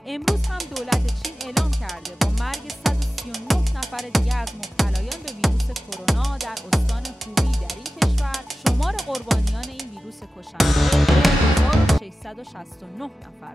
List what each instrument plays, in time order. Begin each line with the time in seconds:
0.28 kick, closed hi-hat
0.44 closed hi-hat
0.60 closed hi-hat
0.76 closed hi-hat
0.92 kick, closed hi-hat
1.09 closed hi-hat
1.25 closed hi-hat
1.41 closed hi-hat
1.57 kick, closed hi-hat
1.73 closed hi-hat
1.89 closed hi-hat
2.05 closed hi-hat
2.21 kick, closed hi-hat
2.38 closed hi-hat
2.54 closed hi-hat
2.70 closed hi-hat
2.86 kick, closed hi-hat
3.02 closed hi-hat
3.18 closed hi-hat
3.34 closed hi-hat
3.50 kick, closed hi-hat
3.67 closed hi-hat
3.83 closed hi-hat
3.99 closed hi-hat
4.15 kick, closed hi-hat
4.31 closed hi-hat
4.47 closed hi-hat
4.63 closed hi-hat
4.79 kick, closed hi-hat
4.95 closed hi-hat
5.12 closed hi-hat
5.28 closed hi-hat
5.44 kick, closed hi-hat
5.60 closed hi-hat
5.76 closed hi-hat
5.92 closed hi-hat
6.08 kick, closed hi-hat
6.25 closed hi-hat
6.41 closed hi-hat
6.57 closed hi-hat
6.73 kick, closed hi-hat
6.89 closed hi-hat
7.05 closed hi-hat
7.21 closed hi-hat
7.37 kick, closed hi-hat
7.54 closed hi-hat
7.70 closed hi-hat
7.86 closed hi-hat
8.02 kick, closed hi-hat
8.18 closed hi-hat
8.34 closed hi-hat
8.50 closed hi-hat
8.66 kick, closed hi-hat
8.83 closed hi-hat
8.99 closed hi-hat
9.15 closed hi-hat
9.31 kick, closed hi-hat
9.47 closed hi-hat
9.63 closed hi-hat
9.80 closed hi-hat
10.60 analog synth bass D2, kick, closed hi-hat, crash
10.76 analog synth bass D2
10.92 analog synth bass D2, closed hi-hat
11.09 analog synth bass D2, snare
11.25 analog synth bass D1, snare, closed hi-hat
11.41 analog synth bass D2
11.57 analog synth bass D2, kick, closed hi-hat
11.73 analog synth bass D2, mid tom
11.89 analog synth bass D2, kick, closed hi-hat